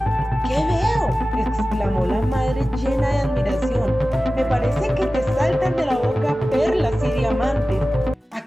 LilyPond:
<<
  \new Staff \with { instrumentName = "Soft synth lead" } { \time 4/4 \key a \phrygian \tempo 4 = 118 a''8 a''2. a'8~ | a'4 r8 c''8 d''4 c''4 | e''4 d''4 c''4. a'8~ | a'4~ \tuplet 3/2 { a'8. r16 d''8 } c''8 d''4 c''8 | }
  \new Staff \with { instrumentName = "Analog synth bass" } { \clef bass \time 4/4 \key a \phrygian a,16 d16 c16 c'16 e16 a,16 a,16 d16 c16 c'16 c'16 c'16 a16 a16 a,16 c16 | c'16 a,16 a,16 d16 c16 c'16 c'16 a,16 a,16 d16 c16 c'16 c'16 a,16 a,16 d16 | c16 c'16 c'16 a,16 a,16 d16 c16 c'16 c'16 a,16 a,16 d16 c16 c'16 c'16 a,16 | a,16 d16 c16 c'16 c'16 a,16 a,16 d16 c16 c'16 c'16 a,16 a,16 d16 c16 c'16 | }
  \new Staff \with { instrumentName = "Sub bass" } { \clef bass \time 4/4 \key a \phrygian a,,1~ | a,,1~ | a,,1 | a,,1 | }
>>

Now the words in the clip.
¿Qué veo? exclamó la madre llena de admiración. Me parece que te saltan de la boca perlas y diamantes. ¿A